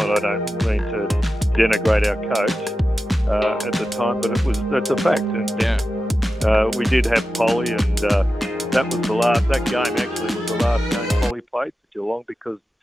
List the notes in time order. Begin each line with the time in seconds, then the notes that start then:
Already playing: F3 F4 G#4 A#4 D#5 G5
0.16 cross-stick, closed hi-hat
0.47 closed hi-hat
0.61 kick, snare
0.79 cross-stick
0.81 cross-stick
0.83 cross-stick
0.85 cross-stick
0.87 cross-stick
1.10 D#4 F4 G#4 C5, kick, closed hi-hat
1.23 snare
1.41 kick, closed hi-hat
1.55 cross-stick
1.73 closed hi-hat
1.85 G#3 G4 C5, kick, snare
2.04 closed hi-hat
2.35 closed hi-hat
2.48 snare
2.67 cross-stick, closed hi-hat
2.79 kick
2.98 closed hi-hat
3.11 kick, snare
3.42 D#4 G4 G#4 C5
3.60 cross-stick, closed hi-hat
3.74 snare
3.92 closed hi-hat
4.23 closed hi-hat
4.36 kick, snare
4.54 closed hi-hat
4.86 closed hi-hat
4.98 snare
5.17 cross-stick, closed hi-hat
5.48 closed hi-hat
5.61 kick, snare
5.79 cross-stick, closed hi-hat
6.10 kick, closed hi-hat
6.23 snare
6.41 kick, closed hi-hat
6.55 cross-stick
6.73 closed hi-hat
6.85 F3 D#4 F4 G#4, kick, snare, riser
7.04 closed hi-hat
7.17 snare
7.35 closed hi-hat
7.48 snare
7.66 closed hi-hat
7.79 kick, snare
7.97 closed hi-hat
8.10 kick, snare
8.42 D#4 F4 G#4 C5, snare
8.60 closed hi-hat
8.73 snare
8.91 closed hi-hat
9.04 snare
9.22 closed hi-hat
9.35 kick, snare
9.54 closed hi-hat
9.67 snare
9.85 closed hi-hat
9.98 snare
10.16 closed hi-hat
10.29 snare
10.48 closed hi-hat
10.60 kick, snare
10.92 snare
11.10 D#4 F4 G#4 C5, kick, closed hi-hat
11.23 snare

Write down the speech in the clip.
And I don't mean to denigrate our coach uh, at the time, but it was that's a fact. And, Yeah. uh, we did have Polly, and uh, that was the last. That game actually was the last game Polly played for Geelong because